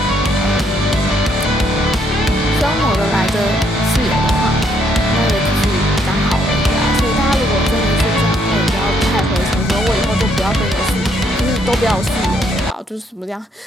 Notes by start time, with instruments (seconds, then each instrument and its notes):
Already playing: distorted electric guitar G2 D3 G3
0.09 fingered electric bass G1, lead electric guitar C#5
0.25 fingered electric bass G1, lead electric guitar D5, kick, crash
0.44 fingered electric bass G1
0.58 fingered electric bass G1, distorted electric guitar G2 D3 G3, kick, snare, crash
0.76 fingered electric bass G1
0.93 fingered electric bass G1, lead electric guitar E5, kick, crash
1.08 fingered electric bass G1, distorted electric guitar G2 D3 G3, lead electric guitar D5
1.25 fingered electric bass D1, distorted electric guitar D2 A2 D3, kick, crash
1.44 fingered electric bass D1, lead electric guitar B4
1.60 fingered electric bass D1, kick, crash
1.77 fingered electric bass D1
1.93 fingered electric bass D1, distorted electric guitar D2 A2 D3, lead electric guitar A4, kick, snare, crash
2.12 lead electric guitar A4
2.27 fingered electric bass D1, kick, crash
2.44 fingered electric bass G#1, distorted electric guitar D2 A2 D3
2.60 fingered electric bass A1, distorted electric guitar A2 E3 A3, lead electric guitar B4, kick, crash
2.77 fingered electric bass A1, lead electric guitar C#5
2.94 fingered electric bass A1, lead electric guitar E5, kick, crash
3.12 fingered electric bass A1
3.28 fingered electric bass A1, distorted electric guitar A2 E3 A3, kick, snare, crash
3.45 fingered electric bass A1
3.62 fingered electric bass A1, kick, crash
3.77 fingered electric bass A1, distorted electric guitar A2 E3 A3
3.95 fingered electric bass D1, distorted electric guitar D2 A2 D3, kick, crash
4.12 fingered electric bass D1, lead electric guitar A5
4.29 fingered electric bass D1, kick, crash
4.45 fingered electric bass D1
4.62 fingered electric bass D1, distorted electric guitar D2 A2 D3, lead electric guitar F#5, kick, snare, crash
4.80 lead electric guitar E5
4.96 fingered electric bass D1, kick, crash
5.11 fingered electric bass A1, distorted electric guitar D2 A2 D3, lead electric guitar D5
5.29 fingered electric bass G1, distorted electric guitar G2 D3 G3, kick, crash
5.46 fingered electric bass G1
5.63 fingered electric bass G1, kick, crash
5.81 fingered electric bass G1
5.97 fingered electric bass G1, distorted electric guitar G2 D3 G3, kick, snare, crash
6.14 fingered electric bass G1
6.31 fingered electric bass G1, lead electric guitar E5, kick, crash
6.48 fingered electric bass C#1, distorted electric guitar G2 D3 G3, lead electric guitar D5
6.64 fingered electric bass D1, distorted electric guitar D2 A2 D3, kick, crash
6.82 fingered electric bass D1, lead electric guitar B4
6.99 fingered electric bass D1, lead electric guitar C#5, kick, crash
7.15 fingered electric bass D1
7.32 fingered electric bass D1, distorted electric guitar D2 A2 D3, lead electric guitar D5, kick, snare, crash
7.66 fingered electric bass D1, lead electric guitar D5, kick, crash
7.83 fingered electric bass G1, distorted electric guitar D2 A2 D3
7.99 fingered electric bass A1, distorted electric guitar A2 E3 A3, lead electric guitar E5, kick, crash
8.15 fingered electric bass A1, lead electric guitar C#5
8.34 fingered electric bass A1, kick, crash
8.51 fingered electric bass A1, lead electric guitar B4
8.67 fingered electric bass F#1, distorted electric guitar F#2 C#3 F#3, lead electric guitar A4, kick, snare, crash
8.85 fingered electric bass F#1
9.02 fingered electric bass F#1, kick, snare
9.19 fingered electric bass A#1, floor tom
9.35 fingered electric bass B0, distorted electric guitar B1 F#2 B2, kick, crash
9.53 fingered electric bass B0, distorted electric guitar B1 F#2, kick, crash
9.70 fingered electric bass B0, distorted electric guitar B1 F#2, lead electric guitar F#5, kick, snare, crash
9.76 lead electric guitar G5
9.81 lead electric guitar F#5
9.86 fingered electric bass B0, distorted electric guitar B1 F#2 B2, lead electric guitar E5, kick, crash
9.95 lead electric guitar D5
10.04 fingered electric bass B0, distorted electric guitar B1 F#2, lead electric guitar C#5, kick, crash
10.10 lead electric guitar D5
10.15 lead electric guitar C#5
10.20 fingered electric bass B0, distorted electric guitar B1 F#2, lead electric guitar B4, kick, crash
10.28 lead electric guitar C#5
10.37 fingered electric bass B0, distorted electric guitar B1 F#2, lead electric guitar D5, kick, snare, crash
10.46 lead electric guitar E5
10.53 fingered electric bass F#1, distorted electric guitar B1 F#2, lead electric guitar C#5, kick, crash
10.63 lead electric guitar B4
10.70 fingered electric bass B0, distorted electric guitar B1 F#2 B2, lead electric guitar D5, kick, crash
10.79 lead electric guitar C#5
10.87 distorted electric guitar B1 F#2, lead electric guitar B4, kick, crash
10.96 lead electric guitar A4
11.05 fingered electric bass B0, distorted electric guitar B1 F#2, lead electric guitar B4, kick, snare, crash
11.11 lead electric guitar C#5
11.17 lead electric guitar B4
11.22 distorted electric guitar B1 F#2 B2, lead electric guitar A4, kick, crash
11.32 lead electric guitar C#5
11.39 fingered electric bass B0, distorted electric guitar B1 F#2, lead electric guitar D5, kick, crash
11.49 lead electric guitar C#5
11.56 fingered electric bass B0, distorted electric guitar B1 F#2, lead electric guitar B4, kick, crash
11.66 lead electric guitar A4
11.73 fingered electric bass C1, distorted electric guitar C2 G2 C3, lead electric guitar G4, kick, snare, crash
11.83 lead electric guitar C5
11.90 fingered electric bass A1, distorted electric guitar C2 G2, kick, crash
12.07 fingered electric bass B0, distorted electric guitar B1 F#2 B2, lead electric guitar D5, kick, crash
12.15 lead electric guitar F#5
12.24 fingered electric bass B0, distorted electric guitar B1 F#2, lead electric guitar A5, kick, crash
12.33 lead electric guitar G5
12.41 fingered electric bass B0, distorted electric guitar B1 F#2, lead electric guitar F#5, kick, snare, crash
12.51 lead electric guitar E5
12.58 fingered electric bass B0, distorted electric guitar B1 F#2 B2, lead electric guitar C#5, kick, crash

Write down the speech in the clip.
嗯生活的来的室友的话。那也只是刚好而已啦，所以大家如果真的是这样的话，也不要太灰心，说我以后都不要跟有室，就是都不要有室友了啦，就是什么样，